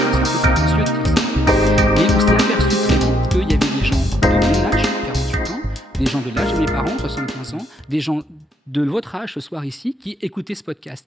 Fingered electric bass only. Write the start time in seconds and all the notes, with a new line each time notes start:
0.13 C2
0.44 C2
0.56 D#2
1.05 D#2
1.17 muted fingered electric bass stroke
1.36 C2
1.47 G#1
2.28 A#1
2.59 C2
2.89 C2
3.01 A#1
3.50 G#1
3.81 G1
3.92 F1
4.12 G1
4.23 F1
4.73 G#1
5.03 muted fingered electric bass stroke
5.15 C2
5.45 muted fingered electric bass stroke
5.64 G#1
5.95 F1
6.37 A#1
6.56 G#1
6.68 A#1
6.99 A#1
7.29 muted fingered electric bass stroke
7.48 A#2
7.79 A#1
8.21 D2
8.83 A#1
9.02 G#1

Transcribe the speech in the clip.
C'est un peu prétentieux de dire ça. Mais on s'est aperçu très vite qu'il y avait des gens de mon âge, 48 ans, des gens de l'âge de mes parents, 75 ans, des gens de votre âge ce soir ici, qui écoutaient ce podcast.